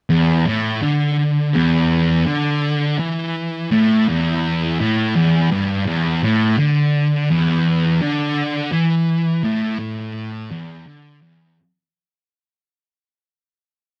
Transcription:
0.10 0.45 E2 loud
0.46 0.81 A2 loud
0.82 1.53 D3 loud
1.54 2.25 E2 loud
2.26 2.97 D3 loud
2.99 3.70 E3 loud
3.71 4.06 A2 loud
4.08 4.78 E2 loud
4.79 5.14 A2 loud
5.15 5.49 E2 loud
5.51 5.86 G2 loud
5.86 6.21 E2 loud
6.23 6.57 A2 loud
6.58 7.28 D3 loud
7.31 8.00 E2 loud
8.01 8.71 D3 loud
8.72 9.42 E3 loud
9.44 9.78 A2 loud
9.79 10.49 A2 loud
10.51 10.85 E2 loud
10.86 11.20 D3 loud
11.21 11.56 E2 loud

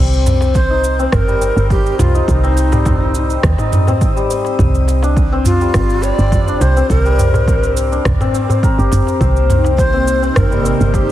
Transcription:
0.00 1.07 C2 loud
0.00 0.99 C4 medium
0.00 0.76 D4 medium
0.13 shaker soft
0.26 mid tom medium
0.26 darbuka ka medium
0.26 shaker medium
0.41 darbuka ka soft
0.41 darbuka tek medium
0.41 shaker soft
0.55 1.15 C5 loud
0.55 kick medium
0.55 shaker soft
0.70 2.14 D#4 medium
0.84 darbuka tek soft
0.84 shaker medium
0.99 1.41 C4 medium
0.99 shaker soft
1.12 1.50 G1 medium
1.12 1.70 A#4 medium
1.12 kick loud
1.12 cross-stick medium
1.12 mid tom medium
1.12 shaker soft
1.28 2.71 G3 medium
1.28 shaker soft
1.41 2.43 C4 medium
1.41 shaker medium
1.56 1.93 G1 loud
1.56 shaker soft
1.70 1.97 G4 medium
1.70 kick loud
1.70 shaker soft
1.86 shaker soft
1.99 2.21 C2 medium
1.99 2.26 F4 medium
1.99 mid tom medium
1.99 darbuka tek medium
1.99 shaker medium
2.15 3.58 D#4 medium
2.15 shaker soft
2.28 3.37 C2 loud
2.28 3.40 D#4 medium
2.28 2.33 F4 medium
2.28 kick medium
2.28 shaker soft
2.43 2.85 C4 loud
2.43 shaker soft
2.57 darbuka ka medium
2.57 shaker medium
2.72 4.15 G3 medium
2.72 darbuka ka soft
2.72 darbuka tek medium
2.72 darbuka dum medium
2.72 shaker soft
2.85 3.87 C4 medium
2.85 kick medium
2.85 mid tom medium
2.85 shaker soft
3.15 shaker medium
3.30 shaker soft
3.43 3.55 D#2 medium
3.43 kick loud
3.43 cross-stick medium
3.43 shaker soft
3.58 5.09 D#4 medium
3.58 darbuka tek medium
3.58 darbuka dum medium
3.58 shaker soft
3.72 mid tom medium
3.72 darbuka ka soft
3.72 shaker medium
3.87 4.30 C4 medium
3.87 darbuka dum medium
3.87 shaker soft
4.01 kick loud
4.01 shaker soft
4.16 4.64 G3 medium
4.16 shaker soft
4.30 5.32 C4 medium
4.30 shaker medium
4.45 darbuka ka medium
4.45 shaker soft
4.59 5.68 C2 loud
4.59 kick loud
4.59 mid tom medium
4.59 shaker soft
4.75 shaker soft
4.88 darbuka ka medium
4.88 shaker medium
5.03 6.47 D4 medium
5.03 darbuka ka soft
5.03 darbuka tek medium
5.03 shaker soft
5.17 kick medium
5.17 shaker soft
5.32 5.74 C4 medium
5.45 6.04 F4 medium
5.45 mid tom medium
5.45 darbuka tek soft
5.45 shaker medium
5.61 6.95 G3 medium
5.61 shaker soft
5.74 6.12 G1 medium
5.74 kick loud
5.74 cross-stick medium
5.74 shaker soft
5.90 shaker soft
6.03 6.63 D5 loud
6.03 shaker medium
6.19 6.55 G1 medium
6.19 shaker soft
6.32 kick loud
6.32 mid tom medium
6.32 shaker soft
6.48 7.91 D4 medium
6.48 shaker soft
6.61 6.82 C2 medium
6.61 6.89 C5 medium
6.61 darbuka tek medium
6.61 shaker medium
6.77 7.18 C4 medium
6.77 shaker soft
6.90 7.99 C2 medium
6.90 7.02 A4 medium
6.90 kick medium
6.90 shaker soft
7.02 9.26 G3 medium
7.02 7.72 A#4 medium
7.02 shaker soft
7.19 8.20 C4 medium
7.19 mid tom medium
7.19 darbuka ka medium
7.19 shaker medium
7.34 darbuka ka soft
7.34 darbuka tek medium
7.34 darbuka dum medium
7.34 shaker soft
7.48 kick loud
7.48 shaker soft
7.63 shaker soft
7.77 shaker medium
7.92 11.12 D4 medium
7.92 shaker soft
8.05 8.16 C2 medium
8.05 kick loud
8.05 cross-stick medium
8.05 mid tom medium
8.05 shaker soft
8.20 8.34 C4 medium
8.20 darbuka tek medium
8.20 darbuka dum medium
8.20 shaker soft
8.34 8.49 C4 medium
8.34 darbuka ka soft
8.34 shaker medium
8.49 9.20 C4 medium
8.49 darbuka dum medium
8.49 shaker soft
8.63 11.12 A#4 medium
8.63 kick loud
8.63 shaker soft
8.78 8.88 G1 medium
8.78 11.12 G4 medium
8.78 shaker soft
8.92 9.03 G1 medium
8.92 mid tom medium
8.92 darbuka tek medium
8.92 shaker medium
9.07 darbuka ka medium
9.07 shaker soft
9.20 10.30 C2 loud
9.20 11.12 C3 medium
9.20 11.12 A#3 medium
9.20 9.93 C4 medium
9.20 11.12 D#4 medium
9.20 kick medium
9.20 shaker soft
9.36 shaker soft
9.50 mid tom medium
9.50 darbuka ka medium
9.50 shaker medium
9.64 darbuka ka soft
9.64 darbuka tek medium
9.64 shaker soft
9.78 10.37 C5 loud
9.78 kick medium
9.78 shaker soft
9.93 10.22 C4 medium
10.07 darbuka tek soft
10.07 shaker medium
10.22 10.64 C4 medium
10.22 shaker soft
10.36 10.73 G1 medium
10.36 10.96 A#4 medium
10.36 kick loud
10.36 cross-stick medium
10.36 mid tom medium
10.36 shaker soft
10.51 11.12 G3 medium
10.51 shaker soft
10.64 11.12 C4 medium
10.64 shaker medium
10.80 11.12 G1 loud
10.80 shaker soft
10.94 11.12 G4 medium
10.94 kick medium
10.94 shaker soft

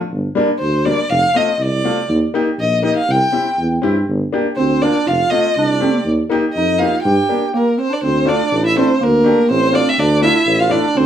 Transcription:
0.11 0.26 G1 medium
0.35 0.48 G3 medium
0.35 0.48 A#3 medium
0.35 0.49 D4 medium
0.59 0.91 D2 medium
0.59 0.87 C5 medium
0.85 0.98 G3 medium
0.85 0.98 A#3 soft
0.85 0.98 D4 medium
0.85 1.11 D5 medium
1.10 1.25 F1 medium
1.10 1.38 F5 loud
1.34 1.47 A3 medium
1.34 1.47 C4 medium
1.34 1.48 F4 medium
1.34 1.55 D#5 medium
1.55 1.63 D#5 medium
1.59 1.89 C2 medium
1.59 2.11 D5 medium
1.84 1.97 A3 medium
1.84 1.97 C4 medium
1.84 1.97 F4 medium
2.09 2.24 D#2 loud
2.34 2.47 A#3 medium
2.34 2.47 D#4 medium
2.34 2.47 G4 medium
2.59 2.89 A#1 medium
2.59 2.83 D#5 medium
2.82 2.96 A#3 medium
2.82 2.96 D#4 medium
2.82 2.96 G4 medium
2.82 2.96 D#5 medium
2.97 3.12 F5 medium
3.09 3.24 C2 loud
3.09 3.59 G5 medium
3.32 3.45 C4 medium
3.32 3.46 E4 medium
3.32 3.46 G4 medium
3.58 3.81 E2 medium
3.82 4.05 G2 medium
3.82 3.95 C4 medium
3.82 3.96 E4 medium
3.82 3.96 G4 medium
4.09 4.23 G1 medium
4.32 4.45 A#3 medium
4.32 4.45 D4 medium
4.32 4.46 G4 medium
4.56 4.87 D2 medium
4.56 4.86 C4 medium
4.56 4.84 C5 medium
4.82 4.95 A#3 medium
4.82 4.95 D4 medium
4.82 5.08 D4 medium
4.82 4.95 F4 medium
4.82 5.09 D5 medium
5.07 5.22 F1 medium
5.07 5.56 F4 medium
5.07 5.32 F5 medium
5.30 5.44 A3 medium
5.30 5.44 C4 medium
5.30 5.45 F4 medium
5.30 5.56 D#5 medium
5.54 5.86 C2 medium
5.54 6.03 D4 medium
5.54 6.05 D5 medium
5.80 5.93 A3 medium
5.80 5.93 C4 medium
5.80 5.94 G4 medium
6.05 6.20 D#2 medium
6.29 6.42 A#3 medium
6.29 6.43 D#4 medium
6.29 6.43 G4 medium
6.53 6.85 F2 medium
6.53 6.80 D#5 medium
6.57 6.81 D#4 medium
6.79 6.92 A#3 medium
6.79 6.92 D#4 medium
6.79 7.07 F4 medium
6.79 6.93 G4 medium
6.79 7.02 F5 medium
7.02 7.20 G2 loud
7.02 7.53 G4 medium
7.02 7.49 G5 medium
7.29 7.41 A#3 medium
7.29 7.41 D4 medium
7.29 7.42 G4 medium
7.54 7.79 A#3 medium
7.54 7.78 A#4 medium
7.78 7.92 C4 medium
7.78 7.95 C5 medium
7.90 8.03 D4 medium
7.90 8.03 D5 medium
8.03 8.32 D2 medium
8.03 8.30 C4 medium
8.03 8.30 C5 medium
8.25 8.38 A3 medium
8.25 8.39 D4 medium
8.25 8.65 D4 medium
8.25 8.39 F4 medium
8.25 8.65 D5 medium
8.51 8.81 A1 medium
8.64 8.78 E4 medium
8.64 8.77 E5 medium
8.76 8.89 A3 medium
8.76 9.00 C4 medium
8.76 8.89 D4 medium
8.76 8.89 E4 medium
8.76 9.05 C5 medium
9.01 9.31 D2 medium
9.01 9.52 A#3 medium
9.01 9.51 A#4 medium
9.24 9.37 A3 medium
9.24 9.37 D4 medium
9.24 9.38 G4 medium
9.50 9.79 A1 medium
9.50 9.98 C4 medium
9.50 9.76 C5 loud
9.72 9.85 A3 medium
9.72 9.86 D4 medium
9.72 9.86 F4 medium
9.72 9.90 D5 medium
9.89 10.01 E5 medium
9.99 10.28 D2 medium
9.99 10.21 D4 medium
9.99 10.22 D5 loud
10.21 10.34 A3 medium
10.21 10.34 D4 medium
10.21 10.57 E4 medium
10.21 10.35 F4 medium
10.21 10.61 E5 loud
10.46 10.76 A1 loud
10.59 10.74 F4 medium
10.59 10.73 F5 medium
10.69 10.83 A3 medium
10.69 10.83 D4 medium
10.69 10.98 D4 medium
10.69 10.83 E4 medium
10.69 10.87 D5 medium
10.87 10.98 D5 medium
10.95 11.05 D2 medium
10.95 11.05 C4 medium
10.95 11.05 C5 medium

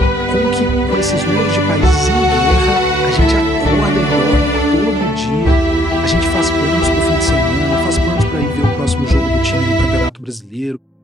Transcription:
0.00 0.81 G1 medium
0.00 1.79 G3 medium
0.00 1.79 B3 medium
0.00 0.90 B3 medium
0.00 0.91 B3 medium
0.00 0.91 B4 medium
0.00 0.92 B4 medium
0.00 0.09 B4 medium
0.00 taiko medium
0.45 0.53 B4 soft
0.69 taiko medium
0.91 1.72 G1 medium
0.91 1.81 D4 medium
0.91 1.83 D4 medium
0.91 1.37 G4 medium
0.91 1.00 B4 medium
0.91 1.82 D5 medium
1.36 1.44 B4 soft
1.36 1.83 B4 medium
1.82 2.63 D2 medium
1.82 5.30 F#3 medium
1.82 5.30 A3 medium
1.82 3.19 F#4 medium
1.82 3.20 F#4 medium
1.82 1.90 A4 medium
1.82 2.72 A4 medium
1.82 3.17 F#5 medium
1.82 taiko medium
2.30 2.38 A4 medium
2.51 taiko medium
2.73 3.54 D2 medium
2.73 2.84 A4 soft
2.73 3.19 B4 medium
3.18 3.65 E4 medium
3.18 3.53 E4 medium
3.18 3.64 A4 medium
3.18 3.28 A4 medium
3.18 3.65 E5 medium
3.18 taiko medium
3.64 4.45 D2 medium
3.64 4.98 D4 medium
3.64 4.99 D4 medium
3.64 4.11 F#4 medium
3.64 3.74 A4 medium
3.64 5.02 D5 medium
3.64 taiko medium
4.09 4.19 A4 soft
4.09 4.55 B4 medium
4.33 taiko medium
4.55 5.36 D2 medium
4.55 4.63 A4 medium
4.55 5.47 A4 soft
5.00 5.46 A3 medium
5.00 5.47 A3 medium
5.00 5.08 A4 soft
5.00 5.46 A4 medium
5.46 6.26 E2 medium
5.46 8.75 G3 medium
5.46 8.75 B3 medium
5.46 8.15 E4 medium
5.46 8.16 E4 medium
5.46 5.55 G4 soft
5.46 8.62 G4 medium
5.46 8.16 E5 medium
5.46 taiko medium
5.92 6.00 G4 soft
6.14 taiko medium
6.36 7.18 E2 soft
6.36 6.44 G4 soft
6.81 6.89 G4 soft
6.81 taiko medium
7.27 8.09 E2 soft
7.27 7.35 G4 soft
7.27 taiko medium
7.71 7.79 G4 soft
7.97 taiko medium
8.17 9.00 E2 soft
8.17 9.10 B3 medium
8.17 8.25 G4 soft
8.17 9.09 B4 medium
8.17 taiko low-mid medium
8.22 9.12 B3 medium
8.42 taiko mid medium
8.63 8.71 G4 soft
8.63 taiko low-mid medium
8.88 taiko low medium
9.08 9.90 G2 soft
9.08 10.10 G3 medium
9.08 10.10 B3 medium
9.08 10.10 E4 medium
9.08 9.16 B4 soft
9.08 10.10 E5 medium
9.08 taiko medium
9.53 9.61 B4 soft
9.79 taiko medium
9.99 10.10 G2 medium
9.99 10.07 B4 soft

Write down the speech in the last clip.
Como que, com esses números de países em guerra, a gente acorda e dorme todo dia. A gente faz planos para o fim de semana, faz planos para ir ver o próximo jogo do time no Campeonato Brasileiro,